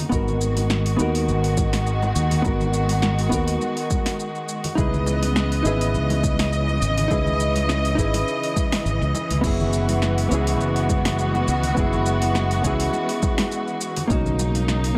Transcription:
0.09 fingered electric bass G#1, string section D#3 G#3 F#4, hollow-body jazz guitar B3 D#4 F#4, kick, high conga, shaker
0.15 hollow-body jazz guitar A#4
0.28 low conga, shaker
0.41 shaker
0.57 open hi-hat, muted conga, high conga, shaker
0.70 snare, shaker
0.86 open hi-hat, shaker
0.96 fingered electric bass D#2, hollow-body jazz guitar B3 D#4 F#4, muted conga, shaker
1.02 hollow-body jazz guitar A#4
1.15 open hi-hat, shaker
1.28 fingered electric bass G#1, shaker
1.44 open hi-hat, shaker
1.57 kick, muted conga, high conga, shaker
1.73 snare, open hi-hat, shaker
1.87 shaker
2.02 muted conga, shaker
2.16 fingered electric bass D#2, shaker
2.31 open hi-hat, low conga, shaker
2.42 fingered electric bass G#1, hollow-body jazz guitar B3 D#4 F#4, kick, high conga, shaker
2.47 hollow-body jazz guitar A#4
2.61 muted conga, low conga, shaker
2.74 shaker
2.89 open hi-hat, high conga, shaker
3.02 snare, muted conga, shaker
3.19 open hi-hat, shaker
3.29 fingered electric bass D#2, hollow-body jazz guitar B3 D#4 F#4, kick, shaker
3.34 hollow-body jazz guitar A#4
3.48 open hi-hat, shaker
3.61 muted conga, shaker
3.77 open hi-hat, shaker
3.90 kick, high conga, shaker
4.06 snare, open hi-hat, muted conga, shaker
4.20 shaker
4.35 shaker
4.49 shaker
4.64 open hi-hat, muted conga, low conga, shaker
4.75 fingered electric bass C#2, string section C#3 E3 B3 D#5, hollow-body jazz guitar D#4 E4 G#4, kick, high conga, shaker
4.80 hollow-body jazz guitar B4
4.93 low conga, shaker
5.06 muted conga, shaker
5.23 open hi-hat, high conga, shaker
5.36 snare, shaker
5.52 open hi-hat, shaker
5.63 fingered electric bass G#1, hollow-body jazz guitar D#4 E4 G#4, muted conga, shaker
5.68 hollow-body jazz guitar B4
5.81 open hi-hat, shaker
5.94 fingered electric bass C#2, shaker
6.10 open hi-hat, muted conga, shaker
6.23 kick, high conga, shaker
6.39 snare, open hi-hat, shaker
6.53 shaker
6.69 muted conga, shaker
6.82 fingered electric bass G#1, shaker
6.98 open hi-hat, low conga, shaker
7.08 fingered electric bass C#2, hollow-body jazz guitar D#4 E4 G#4, kick, muted conga, high conga, shaker
7.13 hollow-body jazz guitar B4
7.27 low conga, shaker
7.40 shaker
7.56 open hi-hat, high conga, shaker
7.69 snare, muted conga, shaker
7.85 open hi-hat, shaker
7.95 fingered electric bass G#1, hollow-body jazz guitar D#4 E4 G#4, kick, shaker
8.00 hollow-body jazz guitar B4
8.14 open hi-hat, muted conga, shaker
8.28 shaker
8.43 open hi-hat, shaker
8.56 kick, high conga, shaker
8.72 snare, open hi-hat, muted conga, shaker
8.85 fingered electric bass G#1, shaker
9.01 fingered electric bass C#2, shaker
9.15 muted conga, shaker
9.30 fingered electric bass C#2, open hi-hat, low conga, shaker
9.41 fingered electric bass F#1, string section G#3 B3 F#4, hollow-body jazz guitar B3 C#4 E4, kick, crash, high conga, shaker
9.46 hollow-body jazz guitar G#4
9.60 low conga, shaker
9.73 shaker
9.89 open hi-hat, muted conga, high conga, shaker
10.02 snare, shaker
10.18 open hi-hat, shaker
10.29 fingered electric bass C#2, hollow-body jazz guitar B3 C#4 E4, muted conga, shaker
10.34 hollow-body jazz guitar G#4
10.47 open hi-hat, shaker
10.60 fingered electric bass F#1, shaker
10.76 open hi-hat, shaker
10.89 kick, muted conga, high conga, shaker
11.05 snare, open hi-hat, shaker
11.19 shaker
11.35 muted conga, shaker
11.48 fingered electric bass C#2, shaker
11.63 open hi-hat, low conga, shaker
11.75 fingered electric bass F#1, hollow-body jazz guitar B3 C#4 E4, kick, high conga, shaker
11.80 hollow-body jazz guitar G#4
11.93 muted conga, low conga, shaker
12.06 shaker
12.22 open hi-hat, high conga, shaker
12.35 snare, muted conga, shaker
12.51 open hi-hat, shaker
12.62 fingered electric bass C#2, hollow-body jazz guitar B3 C#4 E4, kick, shaker
12.67 hollow-body jazz guitar G#4
12.80 open hi-hat, shaker
12.93 muted conga, shaker
13.09 open hi-hat, shaker
13.22 kick, high conga, shaker
13.38 snare, open hi-hat, muted conga, shaker
13.52 shaker
13.68 shaker
13.81 shaker
13.96 open hi-hat, muted conga, low conga, shaker
14.07 fingered electric bass B1, string section C#3 A#3 D#4, hollow-body jazz guitar A#3 C#4 D#4, kick, high conga, shaker
14.13 hollow-body jazz guitar F#4
14.26 low conga, shaker
14.39 muted conga, shaker
14.55 open hi-hat, high conga, shaker
14.68 snare, shaker
14.84 open hi-hat, shaker

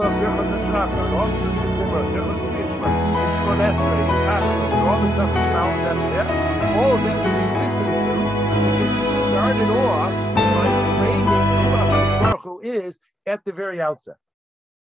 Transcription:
Already playing: grand piano B1 F#2 A3 D#4 E4 D#5 E5 F#5, double bass section B1, cello section F#3, viola section A3 D#4, violin section A4 B4
0.00 grand piano F#4
0.27 viola section E4, grand piano E4
0.60 grand piano D#4, viola section F#4
0.93 grand piano F#2, viola section B3, violin section A4
1.26 grand piano A3, violin section G#4
1.57 grand piano F#2, violin section A4
1.87 double bass section D#2, viola section B3 F#4, grand piano D#4, violin section B4
2.19 viola section A3, grand piano E4
2.51 viola section C#4, grand piano D#4
2.82 double bass section E2, grand piano E2 G#4 G#5, cello section G#3, viola section B3 E4, violin section G#4 B4
3.14 grand piano G#3 B4 B5, cello section B3, violin section D#5
3.48 grand piano B2
3.76 viola section G#3 E4, cello section C#4, grand piano E4 C#5 C#6, violin section G#4 E5
4.08 cello section B3, grand piano F#4 B4 B5, violin section D#5
4.41 cello section A3, grand piano E4 A4 A5, violin section C#5
4.70 grand piano B2 G#4 G#5, cello section G#3, viola section E4, violin section B4
5.02 grand piano G#3
5.33 grand piano B2 F#4 F#5, cello section F#3, violin section A4
5.63 cello section E3, viola section C#4, grand piano E4 E5, violin section G#4
5.96 grand piano F#4
6.28 cello section D#3, grand piano D#4 E4 D#5, violin section F#4
6.60 double bass section G#1, grand piano G#2 E4 E5, cello section E3, viola section B3 E4, violin section G#4
6.91 grand piano B3
7.23 cello section F#3, grand piano G#3 F#4 F#5, violin section A4
7.55 cello section G#3, viola section B3 D#4, grand piano E4 G#4 G#5, violin section B4
7.86 viola section E4, grand piano F#4
8.18 grand piano E4, viola section F#4
8.48 grand piano G#2, viola section C#4 E4, violin section G#4
8.78 viola section B3, grand piano B3
9.11 grand piano G#3, viola section C#4
9.41 viola section B3 E4, grand piano E4, violin section G#4
9.74 grand piano F#4
10.07 grand piano E4
10.34 double bass section G1, grand piano G2 A4 A5, viola section G3 E4, cello section A3, violin section B4 C5
10.66 cello section G3, grand piano B3 G4 G5, violin section B4
10.98 grand piano G3
11.26 viola section G3 E4, cello section B3, grand piano E4 B4 B5, violin section B4 E5
11.58 grand piano F#4
11.88 cello section D4, grand piano E4 D6, violin section F#5
11.93 grand piano D5
12.22 grand piano G2 E5 E6, viola section G3 E4, cello section E4, violin section B4 G5

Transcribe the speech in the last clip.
of Birchas HaShachar, and all Psukkot Zimran, Birchas Kriyashma, in Shmon Esrei, in Tachnun, and all the stuff which follows after that, all of that will be listened to because you started off by framing who HaKadosh Baruch Hu is at the very outset.